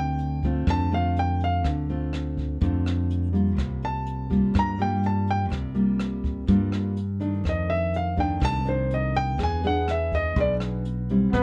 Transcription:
Already playing: D2 D3 A3 C4 F4 G5
0.18 closed hi-hat
0.43 A3 C4 F4, kick, closed hi-hat
0.67 F2 D3 A5, kick, cross-stick, closed hi-hat
0.91 A3 C4 F4 F5, closed hi-hat
1.16 G5, closed hi-hat
1.40 F5, closed hi-hat
1.64 D2 D3, kick, cross-stick, closed hi-hat
1.89 A3 C4 F4, closed hi-hat
2.13 cross-stick, closed hi-hat
2.37 kick, closed hi-hat
2.61 F2 D3 A3 C4 F4, kick, closed hi-hat
2.86 cross-stick, closed hi-hat
3.10 closed hi-hat
3.33 G3 A#3 F4, closed hi-hat
3.57 C2 C3, kick, cross-stick, closed hi-hat
3.82 A5, closed hi-hat
4.06 closed hi-hat
4.30 G3 A#3 F4, kick, closed hi-hat
4.54 G2, kick, cross-stick, closed hi-hat
4.59 A#5
4.78 G3 A#3 F4 G5, closed hi-hat
5.03 A5, closed hi-hat
5.27 G5, closed hi-hat
5.50 C2 C3, kick, cross-stick, closed hi-hat
5.74 G3 A#3 F4, closed hi-hat
5.99 cross-stick, closed hi-hat
6.24 kick, closed hi-hat
6.47 G2 G3 A#3 F4, kick, closed hi-hat
6.72 cross-stick, closed hi-hat
6.97 closed hi-hat
7.20 D#3 A3 D4, closed hi-hat
7.44 F2, kick, cross-stick, closed hi-hat
7.49 D#5
7.69 E5, closed hi-hat
7.94 F5, closed hi-hat
8.17 D#3 A3 D4 G5, kick, closed hi-hat
8.40 C2 C3, kick, cross-stick, closed hi-hat
8.45 A5
8.64 D#3 A3 D4, closed hi-hat
8.69 C5
8.90 D#5, closed hi-hat
9.14 G5, closed hi-hat
9.38 E2 E3 B3 D4 G#4, kick, cross-stick, closed hi-hat
9.43 G#5
9.63 B3 D4 G#4 F#5, closed hi-hat
9.88 E5, cross-stick, closed hi-hat
10.12 D#5, kick, closed hi-hat
10.36 B1 B2 B3 D4 G#4, kick, closed hi-hat
10.40 D5
10.60 cross-stick, closed hi-hat
10.85 closed hi-hat
11.09 G3 C4 E4, closed hi-hat
11.32 A1 A2 B3 B4, kick, cross-stick, closed hi-hat

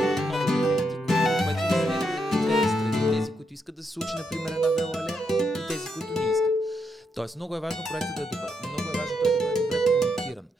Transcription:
Already playing: G2
0.01 D4 F#4 G4
0.17 D3 G4
0.32 B4
0.47 G3 B3 D4 G4
0.63 D4 G4
0.78 C3
1.08 E3 G3 C4 E4 A5
1.24 C4 E4 F#5
1.39 G2 G5
1.56 E5
1.70 E3 G3 C4 E4 C5
1.85 C4 E4 G4
2.01 D3 F#4
2.17 G4
2.31 D3 A3 D4 F#4 A4
2.47 A#4
2.63 A2 A4
2.92 D3 A3 D4 F#4
3.08 D4 F#4
4.01 E5
4.17 D5
4.32 C5
4.48 B4
4.63 D5
4.78 F#5
4.94 E5
5.09 D5
5.18 B4
5.29 G4
5.39 D4
5.55 E4
5.70 F#4
5.86 G4
6.01 A4
6.16 A4
7.71 F#5
7.85 A5
8.01 G5
8.16 F#5
8.32 E5
8.48 D5
8.63 C5
8.78 D5
8.94 C5
9.09 B4
9.25 A#4
9.40 A4
9.55 A#4
9.71 B4
9.86 C5
10.02 D5
10.18 F#5

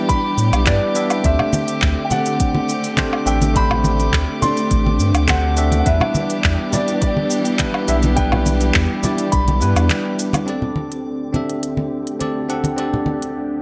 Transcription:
Already playing: E3 G3 B3 D4 E4 G4 B4 D5 E5 G5 D6
0.09 B5, kick, closed hi-hat, shaker
0.38 A2, shaker
0.53 B1, closed hi-hat, low woodblock, shaker
0.66 G2 G3 B3 D4 E4 B4 D5, kick, clap, closed hi-hat, shaker
0.95 G3 B3 D4 E4 E5, closed hi-hat, shaker
1.10 closed hi-hat, low woodblock, shaker
1.23 D2 D3 A3 C4 D4 G4 C5 E5, kick, closed hi-hat, shaker
1.39 low conga, low woodblock
1.53 high conga, shaker
1.68 closed hi-hat, shaker
1.82 D2, kick, clap, shaker
2.05 G5
2.10 A3 C4 D4 G4 D5 F#5, closed hi-hat, high conga, low conga, shaker
2.26 closed hi-hat, shaker
2.40 kick, closed hi-hat, shaker
2.55 high conga
2.69 shaker
2.84 closed hi-hat, shaker
2.97 A3 C4 D4 G4 C5, kick, clap, closed hi-hat, high conga, shaker
3.13 low woodblock
3.26 A1 A3 C4 D4 G4 E5 G5, closed hi-hat, shaker
3.42 closed hi-hat, high conga, shaker
3.54 A3 C4 D4 G4 C5 B5, kick, closed hi-hat, shaker
3.71 low conga, low woodblock
3.84 high conga, shaker
4.00 closed hi-hat, shaker
4.13 D2, kick, clap, shaker
4.41 A3 C4 D4 G4 D5 C6, closed hi-hat, high conga, low conga, shaker
4.57 closed hi-hat, shaker
4.71 A1, kick, closed hi-hat, shaker
4.86 high conga
4.99 G2, shaker
5.14 D2, closed hi-hat, low woodblock, shaker
5.28 A3 C4 D4 G4 C5 F#5, kick, clap, closed hi-hat, high conga, shaker
5.56 A3 C4 D4 G4 E5, closed hi-hat, shaker
5.72 closed hi-hat, high conga, shaker
5.79 F#5
5.84 E2 E3 G3 B3 D4 E4 G4 B4 E5, kick, closed hi-hat, shaker
6.00 low conga, low woodblock
6.15 high conga, shaker
6.30 closed hi-hat, shaker
6.44 E2, kick, clap, shaker
6.71 G3 B3 D4 E4 D5, closed hi-hat, high conga, low conga, shaker
6.88 closed hi-hat, shaker
7.01 D5, kick, closed hi-hat, shaker
7.17 high conga
7.30 shaker
7.45 closed hi-hat, shaker
7.59 G3 B3 D4 E4 B4, kick, clap, closed hi-hat, high conga, shaker
7.74 low woodblock
7.88 B1 G3 B3 D4 E4 E5, closed hi-hat, shaker
8.03 closed hi-hat, high conga, shaker
8.15 G3 B3 D4 E4 B4 G5, kick, closed hi-hat, shaker
8.32 low conga, low woodblock
8.46 closed hi-hat, high conga, shaker
8.61 closed hi-hat, shaker
8.74 E2, kick, clap, shaker
9.03 G3 B3 D4 E4 D5, closed hi-hat, high conga, low conga, shaker
9.18 closed hi-hat, shaker
9.32 B1 B5, kick, closed hi-hat, shaker
9.48 closed hi-hat, high conga
9.61 G2 G3 B3 D4 E4 B4, shaker
9.76 E2, closed hi-hat, low woodblock, shaker
9.90 clap, closed hi-hat, high conga, shaker
10.19 closed hi-hat, shaker
10.33 closed hi-hat, high conga, low woodblock, shaker
10.46 D2 D3 C4 D4 G4 A4 D5, closed hi-hat
10.62 low conga
10.76 high conga
10.92 closed hi-hat
11.33 C4 D4 G4 A4 E5, closed hi-hat, high conga, low conga
11.50 closed hi-hat
11.63 closed hi-hat
11.77 high conga
12.07 closed hi-hat
12.19 C4 D4 G4 A4 D5, closed hi-hat, high conga
12.49 C4 D4 G4 A4 F#5, closed hi-hat
12.64 closed hi-hat, high conga
12.76 C4 D4 G4 A4 D5, closed hi-hat
12.94 low conga
13.06 high conga
13.22 closed hi-hat

